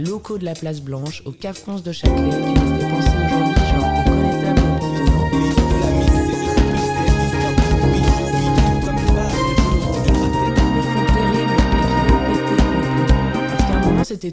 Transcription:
<<
  \new Staff \with { instrumentName = "Violin section" } { \time 4/4 \key ees \mixolydian \tempo 4 = 120 r1 | <g' g''>1~ | <g' g''>4. <bes' bes''>2 <aes' aes''>8~ | <aes' aes''>1~ |
<aes' aes''>2~ <aes' aes''>8 <c'' c'''>4 r8 | <bes' bes''>1~ | <bes' bes''>2~ <bes' bes''>8 <g' g''>4 <aes' aes''>8 | }
  \new Staff \with { instrumentName = "Clean electric guitar" } { \time 4/4 \key ees \mixolydian r1 | <des' g' c''>8 r16 <des' g' des''>16 <des' g' c''>16 r8 <des' g' c''>16 r8 <des' g' c''>16 r8 <des' g' c''>16 r8 | <des' g' c''>16 r8 <des' g' des''>16 <des' g' c''>16 r8 <des' g' c''>16 r8 <des' g' c''>16 r8 <des' g' c''>16 r8 | <ees' f' bes'>16 r8 <ees' f' c''>16 <ees' f' bes'>16 r8 <ees' f' bes'>16 r8 <ees' f' bes'>16 r8 <ees' f' bes'>16 r8 |
<ees' f' bes'>16 r8 <ees' f' c''>16 <ees' f' bes'>16 r8 <ees' f' bes'>16 r8 <ees' f' bes'>16 r16 <ees' f' bes'>8 r16 <ees' f' bes'>16 | <bes ees' g'>16 r8 <bes ees' bes'>16 <bes ees' g'>16 r8 <bes ees' g'>16 r8 <bes ees' g'>16 r8 <bes ees' g'>16 r8 | <bes ees' g'>16 r8 <bes ees' bes'>16 <bes ees' g'>16 r8 <bes ees' g'>16 r8 <bes ees' g'>16 r8 <bes ees' g'>16 r8 | }
  \new Staff \with { instrumentName = "Reed electric piano" } { \time 4/4 \key ees \mixolydian r1 | <ees bes des' f' g' c''>1 | <ees bes des' f' g' c''>2. <ees bes des' f' g' c''>8 <des des' ees' f' bes'>8~ | <des des' ees' f' bes'>2.~ <des des' ees' f' bes'>8 <des des' ees' f' bes'>8~ |
<des des' ees' f' bes'>2.~ <des des' ees' f' bes'>8 r8 | <c c' ees' g' bes'>1 | <c c' des' ees' g' bes'>2.~ <c c' des' ees' g' bes'>8 <f c' ees' f' aes'>8 | }
  \new Staff \with { instrumentName = "String section" } { \time 4/4 \key ees \mixolydian << { r1 | r1 | r1 | r1 |
r1 | <c ees'>1~ | <c ees'>2.~ <c ees'>8 <f ees' aes'>8 | } \\ { r1 | r1 | r1 | r1 |
r1 | bes1 | c'2.~ c'8 f'8 | } >> }
  \new Staff \with { instrumentName = "Slap bass" } { \clef bass \time 4/4 \key ees \mixolydian r1 | ees,8 ees8 ees,8 ees8 ees,8 ees8 ees,8 d,8 | ees,8 ees8 ees,8 ees8 ees,8 ees8 ees,8 des,8~ | des,8 des8 des,8 des8 des,8 des8 ees,8 c,8 |
des,8 des8 des,8 des8 des,8 des8 des,8 b,,8 | c,8 c8 c,8 c8 c,8 c8 c,8 b,,8 | c,8 c8 c,8 c8 c,8 c8 c,8 f,,8 | }
  \new DrumStaff \with { instrumentName = "Drums" } \drummode { \time 4/4 hh4 hh4 hh4 hh4 | <hh bd>8 hh16 hh16 <hc bd sn>8 hh16 hh16 <hh bd>8 hh16 hh16 <hc bd sn>16 bd16 hh16 hh16 | <hh bd>16 hh16 hh16 hh16 <hc bd sn>8 hh16 hh16 <hh bd>8 hh16 hh16 <hc bd sn>16 bd16 hh16 hh16 | <hh bd>16 hh16 hh16 hh16 <hc bd sn>16 hh16 hh16 hh16 <hh bd>16 hh16 hh16 hh16 <hc bd sn>16 bd16 hh16 hh16 |
<hh bd>8 hh16 hh16 <hc bd sn>8 hh16 <hh sn>16 <hh bd>8 hh16 hh16 <hc bd sn>16 bd16 hh16 hh16 | <hh bd>16 hh16 hh16 hh16 <hc bd sn>8 hh16 hh16 <hh bd>8 hh16 hh16 <hc bd sn>16 <hh bd>16 hh16 hh16 | <hh bd>8 hh16 hh16 <hc bd sn>8 hh16 hh16 <hh bd>8 hh16 hh16 <hc bd sn>16 bd16 hh16 hh16 | }
>>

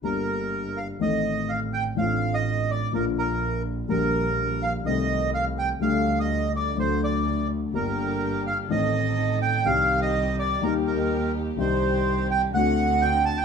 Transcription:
<<
  \new Staff \with { instrumentName = "Bandoneon" } { \time 4/4 \key g \minor \tempo 4 = 125 bes'4. f''8 ees''4 f''8 g''8 | f''8. ees''8. d''8 bes'8 bes'4 r8 | bes'4. f''8 ees''4 f''8 g''8 | f''8. ees''8. d''8 c''8 d''4 r8 |
bes'4. f''8 ees''4. g''8 | f''8. ees''8. d''8 bes'8 bes'4 r8 | c''4. g''8 fis''4 g''8 a''16 g''16 | }
  \new Staff \with { instrumentName = "String section" } { \time 4/4 \key g \minor r1 | r1 | r1 | r1 |
<bes d' g'>2 <c' ees' a'>2 | <c' ees' g'>2 <bes ees' g'>2 | <c' ees' g'>2 <c' d' fis'>2 | }
  \new Staff \with { instrumentName = "Grand piano" } { \clef bass \time 4/4 \key g \minor <g,, g, d g bes g'>2 <a,, a, ees a c' a'>2 | <a,, a, d a c' f'>2 <bes,, bes, d f bes f'>2 | <bes,, bes, d g bes g'>2 <c, c ees a c' a'>2 | <d, d g a g'>2 <d, d fis a fis'>2 |
<g,, g, d g bes g'>2 <a,, a, ees a c' a'>2 | <c, c ees g c' g'>2 <ees, ees g bes g'>2 | <c, c ees g c' g'>2 <d, d a c' fis'>2 | }
  \new Staff \with { instrumentName = "Double bass" } { \clef bass \time 4/4 \key g \minor g,,2 a,,2 | a,,2 bes,,2 | bes,,2 c,2 | d,2 d,2 |
g,,2 a,,2 | c,2 ees,2 | c,2 d,2 | }
>>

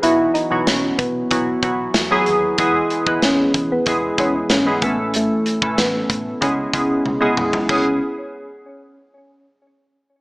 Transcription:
<<
  \new Staff \with { instrumentName = "Soft synth lead" } { \time 4/4 \key cis \minor \tempo 4 = 94 e'8 dis'8 cis'8 b2 r8 | r4 cis'8. b8. cis'8 cis'8 b8 | a4 b4 cis'4. r8 | cis'8 r2. r8 | }
  \new Staff \with { instrumentName = "Synth keys" } { \time 4/4 \key cis \minor <e fis b e' fis'>8 r16 <e fis b e' fis'>4 r16 <e fis b e' fis'>16 r16 <e fis b e' fis'>8 r16 <e fis b e' gis'>8 r16 | <e gis b e' gis'>8 r16 <e gis b e' b'>4 r16 <e gis b e' gis'>16 r16 <e gis b e' gis'>8 r16 <e gis b e' gis'>16 <e a cis' e' a'>8~ | <e a cis' e' a'>8 r16 <e a cis' e' a'>4 r16 <gis b cis' e' gis'>16 r16 <gis b cis' e' gis'>8 r16 <gis b cis' e' gis'>8 r16 | <b cis' e' gis'>8 r2. r8 | }
  \new Staff \with { instrumentName = "Fingered electric bass" } { \clef bass \time 4/4 \key cis \minor b,,8 r16 b,,16 b,,8 b,8 b,,8 b,,8 e,8 dis,8 | e,8 r16 e,16 e,8 e8 e,8 e,8 gis,8 a,,8~ | a,,8 r16 a,,16 a,,8 a,8 cis,8 cis,8 cis,8 b,,8 | cis,8 r2. r8 | }
  \new DrumStaff \with { instrumentName = "Drums" } \drummode { \time 4/4 hh8 hh8 <hh sn tamb>8 <hh bd>8 <hh bd>8 <hh bd>8 <hh sn tamb>8 hh8 | <hh bd>8 hh16 bd16 <hh sn tamb>8 <hh bd>8 <hh bd>8 <hh bd>8 <hh sn tamb>8 <hh bd>8 | hh8 hh16 bd16 <hh sn tamb>8 <hh bd>8 <hh bd>8 <hh bd>8 tommh8 toml16 tomfh16 | <cymc bd>4 r4 r4 r4 | }
>>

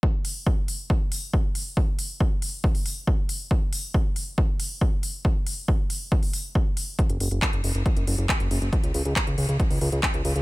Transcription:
<<
  \new Staff \with { instrumentName = "Analog synth bass" } { \clef bass \time 4/4 \key cis \phrygian \tempo 4 = 138 r1 | r1 | r1 | r1 |
r16 fis,,16 fis,,16 fis,,16 r16 fis,,16 fis,,16 fis,,16 r16 fis,,16 fis,,16 fis,,16 r16 fis,,16 fis,,16 fis,,16 | r16 cis,16 cis,16 cis,16 r16 cis,16 cis,16 cis,16 r16 cis,16 cis,16 cis,16 r16 cis,16 cis,16 cis,16 | }
  \new DrumStaff \with { instrumentName = "Drums" } \drummode { \time 4/4 bd8 hho8 bd8 hho8 bd8 hho8 bd8 hho8 | bd8 hho8 bd8 hho8 bd16 hho16 hho8 bd8 hho8 | bd8 hho8 bd8 hho8 bd8 hho8 bd8 hho8 | bd8 hho8 bd8 hho8 bd16 hho16 hho8 bd8 hho8 |
<hh bd>16 hh16 hho16 hh16 <hc hh bd>16 hh16 hho16 hh16 <hh bd>16 hh16 hho16 hh16 <hc hh bd>16 hh16 hho16 hh16 | <hh bd>16 hh16 hho16 hh16 <hc hh bd>16 hh16 hho16 hh16 <hh bd>16 hho16 hho16 hh16 <hc hh bd>16 hh16 hho16 hh16 | }
>>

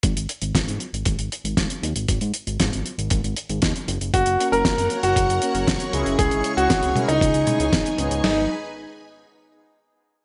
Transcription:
<<
  \new Staff \with { instrumentName = "String machine" } { \time 4/4 \key gis \minor \tempo 4 = 117 << { r1 | r1 | <cis'' cis'''>1~ | <cis'' cis'''>1 |
<dis' gis' b' gis'' b''>8 r2. r8 | } \\ { r1 | r1 | <ais' fis''>1 | <gis' gis''>1 |
r1 | } >> }
  \new Staff \with { instrumentName = "Grand piano" } { \time 4/4 \key gis \minor r1 | r1 | fis'8 r16 ais'8. r16 fis'2 r16 | gis'8 r16 fis'8. r16 dis'2 r16 |
dis'8 r2. r8 | }
  \new Staff \with { instrumentName = "Analog polysynth" } { \time 4/4 \key gis \minor r1 | r1 | r8 <ais cis' fis' ais'>4 <ais cis' fis' cis''>8 r8 <ais cis' fis' ais'>8 r8 <cis gis cis' e' gis'>8~ | <cis gis cis' e' gis'>8 <cis gis cis' e' gis'>4 <cis gis cis' e' ais'>8 r8 <cis gis cis' e' gis'>8 r8 <gis, gis b dis' gis'>8 |
<gis b dis' gis'>8 r2. r8 | }
  \new Staff \with { instrumentName = "Analog synth bass" } { \clef bass \time 4/4 \key gis \minor gis,,16 gis,,16 r16 gis,,16 gis,,16 gis,16 r16 gis,,16 gis,,16 gis,,16 r16 gis,,16 gis,,16 r16 dis,16 gis,,16 | gis,,16 gis,16 r16 gis,,16 gis,16 gis,,16 r16 gis,,16 gis,,16 gis,,16 r16 gis,,16 dis,16 r16 fis,,16 fis,,16 | fis,,16 fis,,16 r16 fis,,16 fis,,16 fis,16 r16 fis,,16 fis,,16 fis,,16 r16 fis,,16 fis,,16 r16 cis,16 fis,,16 | cis,16 gis,,16 r16 cis,16 gis,,16 cis,16 r16 cis,16 cis,16 cis,16 r16 cis,16 gis,,16 r16 cis,16 cis,16 |
gis,,8 r2. r8 | }
  \new DrumStaff \with { instrumentName = "Drums" } \drummode { \time 4/4 <hh bd>16 hh16 hh16 hh16 <hh bd sn>16 hh16 hh16 hh16 <hh bd>16 hh16 hh16 hh16 <hh bd sn>16 hh16 hh16 hh16 | <hh bd>16 hh16 hh16 hh16 <hh bd sn>16 hh16 hh16 hh16 <hh bd>16 hh16 hh16 hh16 <hh bd sn>16 hh16 hh16 hh16 | <hh bd>16 hh16 hh16 hh16 <hh bd sn>16 hh16 hh16 hh16 <hh bd>16 hh16 hh16 hh16 <hh bd sn>16 hh16 hh16 hh16 | <hh bd>16 hh16 hh16 hh16 <hh bd sn>16 hh16 <hh tommh>16 hh16 <hh bd>16 hh16 <hh tommh>16 hh16 <hh bd sn>16 hh16 hh16 hh16 |
<hho sn>4 r4 r4 r4 | }
>>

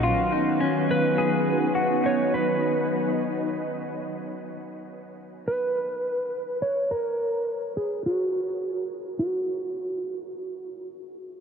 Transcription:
<<
  \new Staff \with { instrumentName = "Electric slide guitar" } { \time 4/4 \key b \lydian \tempo 4 = 105 r4. b'4. r8 cis''8 | b'4. r2 r8 | r4. b'2 cis''8 | ais'4. gis'8 fis'4. r8 |
fis'1 | }
  \new Staff \with { instrumentName = "Clean electric guitar" } { \time 4/4 \key b \lydian eis'8 dis'8 cis'4 gis'4 fis'8 dis'8 | r1 | r1 | r1 |
r1 | }
  \new Staff \with { instrumentName = "String machine" } { \time 4/4 \key b \lydian << { <dis fis b fis'>1~ | <dis fis b fis'>1 | r1 | r1 |
r1 | } \\ { cis'1 | dis'1 | r1 | r1 |
r1 | } >> }
>>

